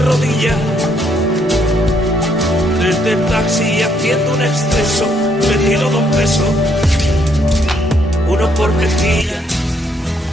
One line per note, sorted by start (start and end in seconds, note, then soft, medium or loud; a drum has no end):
0.00 3.34 E3 medium
0.00 9.21 A3 medium
0.00 3.35 D4 medium
0.00 3.34 F#4 medium
0.00 3.35 F#4 medium
0.00 9.21 D5 medium
0.00 3.35 E5 medium
3.38 6.80 D3 medium
3.38 6.80 A3 medium
3.38 6.80 G4 medium
3.38 6.80 D5 loud
6.83 7.87 D2 loud
6.83 9.21 E3 medium
6.83 9.21 D4 medium
6.83 9.21 F#4 medium
6.83 9.21 E5 loud
6.83 kick loud
6.83 closed hi-hat medium
7.27 closed hi-hat medium
7.48 closed hi-hat medium
7.55 closed hi-hat medium
7.62 closed hi-hat medium
7.70 clap loud
7.70 closed hi-hat medium
7.91 9.21 D2 loud
7.91 kick medium
7.91 closed hi-hat medium
8.13 closed hi-hat medium
8.56 closed hi-hat medium
8.99 closed hi-hat medium